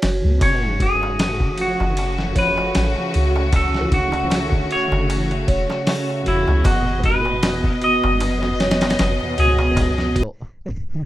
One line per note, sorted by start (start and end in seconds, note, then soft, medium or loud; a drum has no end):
0.00 0.22 F#1 medium
0.00 0.02 F#4 medium
0.00 0.40 F#4 medium
0.00 0.44 C#5 loud
0.00 snare loud
0.00 ride medium
0.25 0.40 C#2 loud
0.41 1.76 F#1 loud
0.41 6.61 C#3 medium
0.41 6.61 A3 medium
0.41 6.61 F#4 medium
0.41 0.82 C#5 medium
0.41 kick loud
0.41 ride medium
0.41 darbuka tek medium
0.63 darbuka tek soft
0.80 1.04 F#4 medium
0.80 1.55 G#4 medium
0.80 kick medium
0.80 ride medium
1.03 darbuka tek medium
1.19 snare loud
1.19 ride medium
1.19 darbuka tek medium
1.40 kick medium
1.40 darbuka tek soft
1.58 1.82 F#4 medium
1.58 2.40 F#4 medium
1.58 ride medium
1.80 2.73 F#1 medium
1.80 darbuka tek medium
1.97 ride medium
1.97 darbuka tek medium
2.18 snare soft
2.18 darbuka tek soft
2.36 3.50 B4 medium
2.36 3.11 C#5 medium
2.36 kick medium
2.36 ride medium
2.58 darbuka tek medium
2.75 2.95 A1 medium
2.75 snare loud
2.75 ride medium
2.75 darbuka tek medium
2.96 darbuka tek soft
3.14 4.67 C#2 medium
3.14 3.51 F#4 medium
3.14 ride medium
3.36 darbuka tek medium
3.53 3.91 A4 medium
3.53 kick loud
3.53 ride medium
3.53 darbuka tek medium
3.75 snare soft
3.75 darbuka tek soft
3.92 4.16 F#4 medium
3.92 4.74 F#4 medium
3.92 kick medium
3.92 ride medium
4.12 ride soft
4.12 darbuka tek medium
4.30 snare loud
4.30 ride medium
4.30 darbuka tek medium
4.52 kick medium
4.52 darbuka tek soft
4.70 4.94 F#4 medium
4.70 6.23 C#5 loud
4.70 ride medium
4.92 5.45 F#1 medium
4.92 darbuka tek medium
5.09 ride medium
5.09 darbuka tek medium
5.31 ride soft
5.31 darbuka tek soft
5.48 5.67 E1 medium
5.48 6.22 C#5 loud
5.48 kick medium
5.48 ride medium
5.70 snare soft
5.70 darbuka tek medium
5.87 snare loud
5.87 open hi-hat medium
5.87 darbuka tek medium
6.10 darbuka tek soft
6.26 6.45 F#1 medium
6.26 6.63 E4 medium
6.26 6.63 F#4 medium
6.26 ride medium
6.48 6.64 C#2 loud
6.48 darbuka tek medium
6.64 7.99 F#1 loud
6.64 10.23 B2 medium
6.64 10.23 B3 medium
6.64 7.02 F#4 medium
6.64 10.23 D#5 medium
6.64 kick loud
6.64 ride medium
6.64 darbuka tek medium
6.86 darbuka tek soft
7.04 7.28 F#4 medium
7.04 7.84 B4 medium
7.04 kick medium
7.04 ride medium
7.25 darbuka tek medium
7.43 snare loud
7.43 ride medium
7.43 darbuka tek medium
7.64 kick medium
7.64 darbuka tek soft
7.82 8.06 F#4 medium
7.82 9.39 D#5 loud
7.82 ride medium
8.04 8.96 F#1 loud
8.04 darbuka tek medium
8.20 ride medium
8.20 darbuka tek medium
8.42 snare soft
8.42 darbuka tek soft
8.60 9.34 C#5 loud
8.60 snare medium
8.60 ride medium
8.71 snare medium
8.71 ride medium
8.81 snare medium
8.81 ride medium
8.81 darbuka tek medium
8.90 snare medium
8.90 ride medium
8.99 9.18 F#1 medium
8.99 snare loud
8.99 ride medium
8.99 darbuka tek medium
9.20 darbuka tek soft
9.38 10.23 C#2 medium
9.38 9.75 F#4 medium
9.38 10.23 G#4 medium
9.38 ride medium
9.59 darbuka tek medium
9.76 kick loud
9.76 ride medium
9.76 darbuka tek medium
9.98 snare soft
9.98 darbuka tek soft
10.15 10.23 F#4 medium
10.15 kick medium
10.15 ride medium